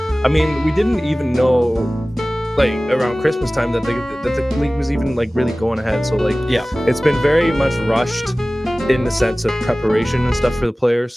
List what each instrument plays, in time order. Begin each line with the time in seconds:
Already playing: tenor saxophone A4
0.09 upright bass C#2, tenor saxophone G#4, kick, open hi-hat
0.37 tenor saxophone E4, kick, crash
0.78 tenor saxophone F#4, open hi-hat
0.92 upright bass E2, tenor saxophone D4, kick, open hi-hat
1.34 grand piano G3 B3 D4 E4 F#4, snare, closed hi-hat
1.62 open hi-hat
1.75 upright bass A1, grand piano A3 B3 C#4 E4 A4, kick, open hi-hat
2.17 tenor saxophone A4, snare, closed hi-hat
2.45 open hi-hat
2.58 upright bass D2, grand piano A3 C#4 D4 E4 F#4, tenor saxophone G#4, kick, open hi-hat
3.00 tenor saxophone F#4, snare, closed hi-hat
3.26 muted upright bass stroke
3.41 upright bass A1, tenor saxophone E4, kick, open hi-hat
3.83 tenor saxophone C#4, snare, closed hi-hat
4.10 muted upright bass stroke
4.23 upright bass C2, tenor saxophone C4, kick, open hi-hat
4.51 tenor saxophone A#3, snare, ride
4.94 grand piano G3 A#3 D4 E4 A4
5.06 upright bass E2, kick, open hi-hat
5.35 grand piano G3 A#3 D4 E4 A4
5.48 snare, closed hi-hat
5.75 snare
5.89 upright bass B1, grand piano G3 C4 D4 D#4 A#4, tenor saxophone D4, kick, open hi-hat
6.18 grand piano F#3 B3 C#4 D4 A4, tenor saxophone F#4
6.30 snare, closed hi-hat
6.58 tenor saxophone B4, muted upright bass stroke, open hi-hat
6.72 upright bass F#1, grand piano F#3 B3 C#4 D4 E4, kick, open hi-hat
6.76 tenor saxophone A4
7.03 tenor saxophone B4
7.12 upright bass A1, snare, closed hi-hat
7.41 grand piano F3 G#3 C4 D4 G#4, tenor saxophone A#4
7.54 upright bass A#1, kick, open hi-hat
7.96 tenor saxophone G#4, snare, closed hi-hat
8.11 tenor saxophone A#4
8.23 upright bass B1, tenor saxophone G4, open hi-hat
8.28 tenor saxophone F#4
8.37 upright bass F1, tenor saxophone G#4, kick, open hi-hat
8.64 tenor saxophone F4, snare
8.78 grand piano F3 G#3 C4 D4 G4, tenor saxophone C4, snare, closed hi-hat
8.91 upright bass G#1
9.05 upright bass G1, tenor saxophone E4, open hi-hat
9.19 upright bass A1, tenor saxophone F#4, kick, open hi-hat
9.49 tenor saxophone G#4
9.61 snare, closed hi-hat
9.87 upright bass G#1, grand piano E3 A3 B3 C#4 G#4, tenor saxophone A4
10.02 upright bass E1, tenor saxophone B4, kick, open hi-hat
10.29 tenor saxophone G#4, kick
10.43 snare, closed hi-hat